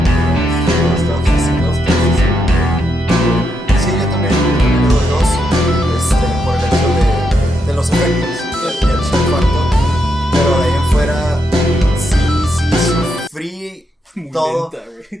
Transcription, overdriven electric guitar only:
0.06 E2
0.36 D3
0.67 E2
0.97 E2
1.27 D3
1.57 E2
1.88 E2
2.18 G2
2.49 E2
2.79 E2
3.09 A#2
3.69 G2
4.30 D3
4.60 B2

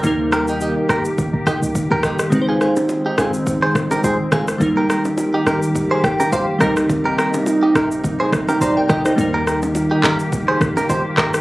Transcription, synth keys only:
0.01 G3 A#3 D#4
0.06 A#4
2.30 G#3 C4 D#4
2.35 B4
2.42 C5
4.58 G3 A#3 D#4
4.63 A#4
6.04 G5
6.32 F5
6.59 G3 C4 D#4 D#5
6.63 A#4
8.61 D5 A#5
8.77 A#4 G5
8.90 G4 D#5
9.05 D#4 C5
9.16 G3 A#3 D#4
9.21 A#4

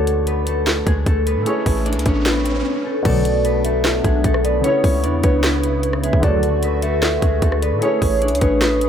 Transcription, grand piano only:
Already playing: D3 D4 F#4 C#5
1.43 A3 E4
1.47 G#4 C#5
3.03 B2 B3
3.07 F#4 D5
4.61 C#3 B3
4.65 E4 C#5
6.20 D3 D4
6.24 F#4 D5
7.79 A3 E4
7.83 G#4 C#5

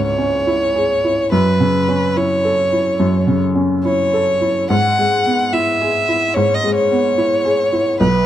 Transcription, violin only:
0.06 C#5
1.32 B4
2.17 C#5
3.85 C#5
4.71 F#5
5.53 E5
6.34 C#5
6.54 D#5
6.75 C#5
8.01 B4

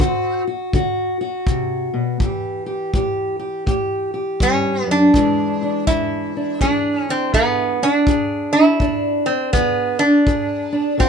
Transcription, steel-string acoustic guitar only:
0.00 D3 F#4
0.47 F#4
0.74 D3 F#4
1.21 F#4
1.47 C3
1.94 B2
2.21 A2 E3 G4
2.66 G4
2.94 A2 G4
3.39 G4
3.66 A2 G4
4.14 G4
4.41 G2
4.87 F#2
5.14 E2 E3 G#3 D4 G#4
5.63 D4
5.87 E2 D4
6.37 D4
6.63 E2 G#4
7.09 D4
7.36 E2 G#4
7.82 D4
8.07 E2 G#4
8.55 D4
8.81 E2 D4
9.29 D4
9.54 E2 G#4
10.00 D4
10.27 E2 G#4
10.72 D4
10.98 D3 F#4

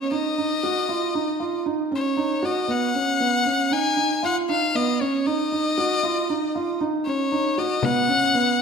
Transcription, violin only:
Already playing: C#5
0.12 D#5
1.95 C#5
2.45 D#5
2.71 F#5
3.73 G#5
4.25 F#5
4.50 F5
4.76 D#5
5.01 C#5
5.27 D#5
7.06 C#5
7.58 D#5
7.84 F#5

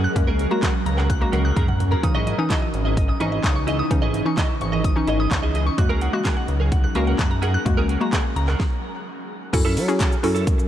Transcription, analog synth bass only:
0.16 F#2
0.28 C#2
0.86 C#2
1.33 C#2
1.57 F#2
2.03 C#2
2.15 G#1
2.74 G#1
3.21 G#1
3.44 C#2
3.91 C#2
4.03 G#1
4.61 G#1
5.08 G#1
5.31 C#2
5.78 F#2
5.90 C#2
6.49 C#2
6.96 C#2
7.19 F#2
7.66 F#2
7.78 C#2
8.36 C#2
9.53 F#2
9.77 F#3
10.24 F#2

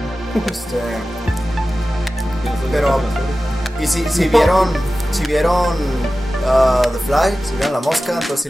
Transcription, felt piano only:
Already playing: F3 A#3 D4 G4
0.66 F3 A#3 D4 G4
1.26 F3 C4 D#4 A4
2.25 F3 C4 D#4 A4
2.85 F3 C4 D#4 A4
3.84 F3 C4 D#4
3.88 A4
4.43 F3 A#3 D4
4.47 G4
5.43 F3 A#3 D4 G4
6.02 F3 A#3 D4 G4
7.02 F3 A#3 D4 G4
7.61 D3 G3 A#3
7.65 F4

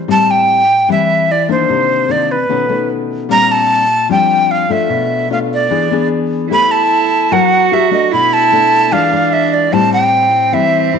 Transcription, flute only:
0.11 A5
0.31 G5
0.92 E5
1.31 D5
1.51 C5
2.11 D5
2.32 B4
3.31 A#5
3.52 A5
4.12 G5
4.51 F5
4.72 E5
5.33 F5
5.54 D5
6.53 B5
6.71 A5
7.33 F#5
7.73 E5
7.93 D#5
8.13 B5
8.33 A5
8.92 F5
9.33 E5
9.54 D5
9.73 A5
9.93 G5
10.53 E5

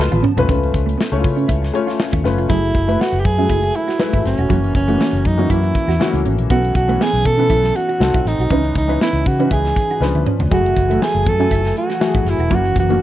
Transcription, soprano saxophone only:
2.49 E4
3.01 F#4
3.20 G4
3.25 G#4
3.76 E4
4.26 C#4
4.76 C#4
5.27 D#4
5.50 E4
6.51 F#4
6.76 F#4
7.02 G#4
7.26 A4
7.76 F#4
8.28 D#4
8.77 D#4
9.02 E4
9.27 F#4
9.53 G#4
10.53 F#4
11.03 G#4
11.28 A4
11.78 F#4
12.29 E4
12.55 F#4
12.79 F#4

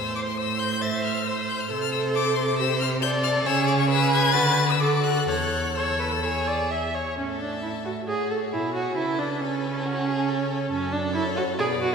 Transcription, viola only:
Already playing: C5
0.38 C5
0.81 E5
1.26 C5
1.71 A4
2.59 G4
3.03 D5
3.46 C#5
3.90 B4
4.81 A4
5.29 C#5
5.76 C#5
6.00 B4
6.12 A4
6.23 C#5
6.47 D5
6.71 E5
6.95 C#5
7.18 C#4
7.41 D4
7.62 E4
7.85 F#4
8.07 G#4
8.30 A4
8.52 E4
8.74 F#4
8.97 E4
9.19 D4
9.41 C#4
10.71 C#4
10.92 D4
11.14 E4
11.37 F#4
11.59 G#4
11.81 F#4

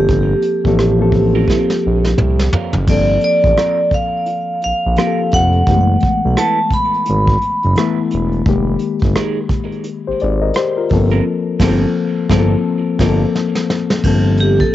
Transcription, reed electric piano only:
Already playing: F3 A#3 C4 A4
0.64 F3 A#3 C4 A4
0.98 F3 A#3 C4 A4
2.88 F3 A#3 C4 A4
4.97 F3 A#3 C4 G4
5.07 A4
5.67 E3 A3 B3 G4
5.77 G#3
7.76 E3 A3 B3 E4
8.46 D#3 G#3 A#3 G4
10.07 G4 C5
10.22 G#4 D5
10.42 A#4 D#5
10.57 G4 C5
10.77 F4 A#4
10.90 F3 A#3 C4 A4
11.60 F3 A#3 C4 A4
12.30 F3 A#3 C4
12.39 A4
12.99 F3 A#3 C4
13.09 A4
14.04 F3 A#3 C4 A4

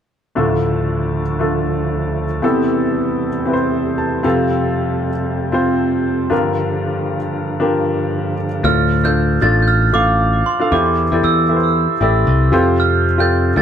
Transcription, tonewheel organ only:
0.36 D2 D3 F3 A3
2.43 E2 C3 G3
4.24 F2
6.32 G2 D3 F3 A#3

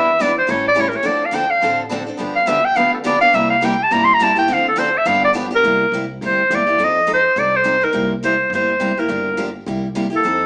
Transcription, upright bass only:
Already playing: E2
0.49 A1
1.06 D2
1.63 A1
2.20 G1
2.77 D2
3.34 C2
3.91 G1
4.48 D2
5.06 G1
5.64 C2
5.92 C2
6.21 D2
6.50 E2
6.79 F2
7.36 C2
7.94 C2
8.50 G1
9.08 G1
9.67 C2
10.25 F2

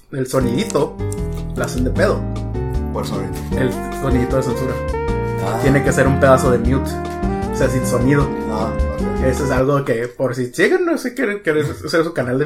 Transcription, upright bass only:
0.40 G1
0.99 G1
1.18 E1
1.57 B1
1.76 F#1
1.96 A1
2.55 C2
2.74 D2
3.14 A1
3.32 D2
3.52 G1
4.10 D2
4.30 D2
4.50 D2
5.08 A#1
5.66 F2
5.86 F2
6.06 F2
6.64 D#2
7.23 A#1
7.42 A#1
7.61 A#1
8.20 D2
8.79 D2
8.98 G1
9.17 D2

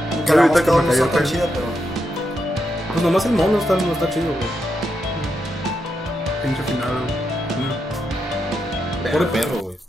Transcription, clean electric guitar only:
0.11 E5
0.31 D5
0.53 C5
0.73 B4
0.93 D5
1.14 B4
1.35 E5
1.55 D5
1.75 B4
1.96 A4
2.17 B4
2.37 D5
2.57 D5
2.78 A4
2.99 D5
3.19 E5
3.39 D5
3.60 E5
3.81 E5
4.00 D5
4.21 C5
4.42 C5
4.62 D5
4.83 A4
5.03 E5
5.24 D5
5.44 B4
5.64 A4
5.85 B4
6.06 D5
6.27 D5
6.47 A4
6.67 D5
6.88 E5
7.08 D5
7.29 E5
7.50 E5
7.70 D5
7.90 C5
8.11 B4
8.31 D5
8.52 B4
8.73 E5
8.93 D5
9.14 B4
9.35 A4
9.55 B4

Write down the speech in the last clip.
Que la ahorita que mosca me no cayó está tan chida, pero. Pues nomás el mono está, no está chido, güey. Mm. Pinche final, güey. Mm. Pobre perro, güey.